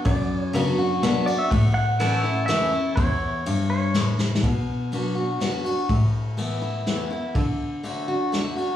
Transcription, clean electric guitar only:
0, 0, Header, 1, 2, 480
1, 0, Start_track
1, 0, Key_signature, 2, "minor"
1, 0, Tempo, 486618
1, 59, Time_signature, 3, 2, 24, 8
1, 8632, End_track
2, 0, Start_track
2, 0, Title_t, "Clean electric guitar"
2, 0, Program_c, 0, 27
2, 54, Note_on_c, 0, 74, 80
2, 389, Note_off_c, 0, 74, 0
2, 389, Note_on_c, 0, 73, 80
2, 502, Note_off_c, 0, 73, 0
2, 1245, Note_on_c, 0, 74, 100
2, 1362, Note_off_c, 0, 74, 0
2, 1365, Note_on_c, 0, 76, 97
2, 1483, Note_off_c, 0, 76, 0
2, 1483, Note_on_c, 0, 78, 116
2, 1706, Note_off_c, 0, 78, 0
2, 1718, Note_on_c, 0, 78, 115
2, 2406, Note_off_c, 0, 78, 0
2, 2426, Note_on_c, 0, 76, 89
2, 2912, Note_off_c, 0, 76, 0
2, 2916, Note_on_c, 0, 73, 89
2, 3604, Note_off_c, 0, 73, 0
2, 3648, Note_on_c, 0, 73, 71
2, 4096, Note_off_c, 0, 73, 0
2, 8632, End_track
0, 0, End_of_file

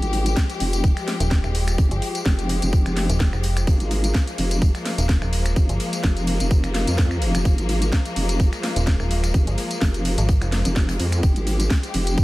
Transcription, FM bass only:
0, 0, Header, 1, 2, 480
1, 0, Start_track
1, 0, Key_signature, -4, "minor"
1, 0, Tempo, 472441
1, 1813, Time_signature, 4, 2, 24, 8
1, 12426, End_track
2, 0, Start_track
2, 0, Title_t, "FM bass"
2, 0, Program_c, 0, 39
2, 1222, Note_on_c, 0, 27, 98
2, 1442, Note_off_c, 0, 27, 0
2, 1463, Note_on_c, 0, 27, 98
2, 1795, Note_off_c, 0, 27, 0
2, 1942, Note_on_c, 0, 31, 103
2, 2035, Note_off_c, 0, 31, 0
2, 3143, Note_on_c, 0, 27, 96
2, 3362, Note_off_c, 0, 27, 0
2, 3382, Note_on_c, 0, 29, 98
2, 3714, Note_off_c, 0, 29, 0
2, 5062, Note_on_c, 0, 27, 99
2, 5282, Note_off_c, 0, 27, 0
2, 5303, Note_on_c, 0, 27, 98
2, 5635, Note_off_c, 0, 27, 0
2, 5784, Note_on_c, 0, 31, 103
2, 5875, Note_off_c, 0, 31, 0
2, 8903, Note_on_c, 0, 27, 95
2, 9122, Note_off_c, 0, 27, 0
2, 9143, Note_on_c, 0, 27, 98
2, 9475, Note_off_c, 0, 27, 0
2, 9624, Note_on_c, 0, 31, 99
2, 9715, Note_off_c, 0, 31, 0
2, 10344, Note_on_c, 0, 32, 99
2, 10563, Note_off_c, 0, 32, 0
2, 10582, Note_on_c, 0, 29, 98
2, 10802, Note_off_c, 0, 29, 0
2, 12426, End_track
0, 0, End_of_file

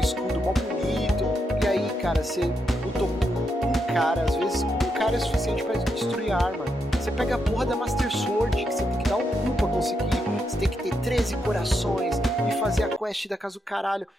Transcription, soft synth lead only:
0, 0, Header, 1, 2, 480
1, 0, Start_track
1, 0, Tempo, 530973
1, 989, Time_signature, 4, 2, 24, 8
1, 11719, End_track
2, 0, Start_track
2, 0, Title_t, "Soft synth lead"
2, 0, Program_c, 0, 80
2, 30, Note_on_c, 0, 75, 100
2, 512, Note_on_c, 0, 73, 97
2, 526, Note_off_c, 0, 75, 0
2, 874, Note_on_c, 0, 75, 95
2, 888, Note_off_c, 0, 73, 0
2, 2315, Note_off_c, 0, 75, 0
2, 3151, Note_on_c, 0, 77, 111
2, 3868, Note_on_c, 0, 80, 116
2, 3882, Note_off_c, 0, 77, 0
2, 4169, Note_off_c, 0, 80, 0
2, 4173, Note_on_c, 0, 80, 78
2, 4233, Note_on_c, 0, 78, 92
2, 4247, Note_off_c, 0, 80, 0
2, 4585, Note_on_c, 0, 77, 101
2, 4599, Note_off_c, 0, 78, 0
2, 4827, Note_on_c, 0, 75, 108
2, 4840, Note_off_c, 0, 77, 0
2, 5020, Note_on_c, 0, 72, 64
2, 5034, Note_off_c, 0, 75, 0
2, 5065, Note_on_c, 0, 73, 87
2, 5078, Note_off_c, 0, 72, 0
2, 5307, Note_on_c, 0, 70, 90
2, 5320, Note_off_c, 0, 73, 0
2, 6508, Note_off_c, 0, 70, 0
2, 6929, Note_on_c, 0, 82, 87
2, 6996, Note_on_c, 0, 80, 113
2, 7009, Note_off_c, 0, 82, 0
2, 7706, Note_off_c, 0, 80, 0
2, 7711, Note_on_c, 0, 77, 102
2, 8156, Note_off_c, 0, 77, 0
2, 8189, Note_on_c, 0, 75, 88
2, 8560, Note_on_c, 0, 77, 104
2, 8573, Note_off_c, 0, 75, 0
2, 9998, Note_off_c, 0, 77, 0
2, 10841, Note_on_c, 0, 77, 125
2, 11519, Note_off_c, 0, 77, 0
2, 11553, Note_on_c, 0, 73, 100
2, 11719, Note_off_c, 0, 73, 0
2, 11719, End_track
0, 0, End_of_file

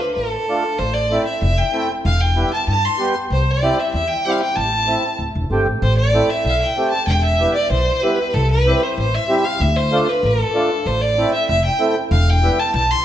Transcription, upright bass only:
0, 0, Header, 1, 2, 480
1, 0, Start_track
1, 0, Key_signature, 0, "minor"
1, 0, Tempo, 628931
1, 598, Time_signature, 2, 2, 24, 8
1, 9958, End_track
2, 0, Start_track
2, 0, Title_t, "Upright bass"
2, 0, Program_c, 0, 32
2, 125, Note_on_c, 0, 33, 67
2, 267, Note_off_c, 0, 33, 0
2, 601, Note_on_c, 0, 33, 86
2, 889, Note_off_c, 0, 33, 0
2, 1082, Note_on_c, 0, 29, 80
2, 1225, Note_off_c, 0, 29, 0
2, 1564, Note_on_c, 0, 28, 96
2, 1851, Note_off_c, 0, 28, 0
2, 2040, Note_on_c, 0, 43, 76
2, 2185, Note_off_c, 0, 43, 0
2, 2521, Note_on_c, 0, 36, 86
2, 2810, Note_off_c, 0, 36, 0
2, 3005, Note_on_c, 0, 40, 82
2, 3149, Note_off_c, 0, 40, 0
2, 3485, Note_on_c, 0, 33, 83
2, 3773, Note_off_c, 0, 33, 0
2, 3959, Note_on_c, 0, 26, 70
2, 4070, Note_off_c, 0, 26, 0
2, 4086, Note_on_c, 0, 28, 67
2, 4193, Note_off_c, 0, 28, 0
2, 4200, Note_on_c, 0, 31, 60
2, 4310, Note_off_c, 0, 31, 0
2, 4319, Note_on_c, 0, 33, 65
2, 4430, Note_off_c, 0, 33, 0
2, 4442, Note_on_c, 0, 33, 96
2, 4732, Note_off_c, 0, 33, 0
2, 4918, Note_on_c, 0, 35, 86
2, 5065, Note_off_c, 0, 35, 0
2, 5395, Note_on_c, 0, 28, 86
2, 5687, Note_off_c, 0, 28, 0
2, 5877, Note_on_c, 0, 35, 85
2, 6024, Note_off_c, 0, 35, 0
2, 6365, Note_on_c, 0, 36, 96
2, 6653, Note_off_c, 0, 36, 0
2, 6852, Note_on_c, 0, 33, 84
2, 6994, Note_off_c, 0, 33, 0
2, 7327, Note_on_c, 0, 38, 99
2, 7614, Note_off_c, 0, 38, 0
2, 7807, Note_on_c, 0, 33, 82
2, 7950, Note_off_c, 0, 33, 0
2, 8286, Note_on_c, 0, 33, 83
2, 8573, Note_off_c, 0, 33, 0
2, 8769, Note_on_c, 0, 29, 86
2, 8911, Note_off_c, 0, 29, 0
2, 9242, Note_on_c, 0, 28, 99
2, 9529, Note_off_c, 0, 28, 0
2, 9723, Note_on_c, 0, 35, 92
2, 9865, Note_off_c, 0, 35, 0
2, 9958, End_track
0, 0, End_of_file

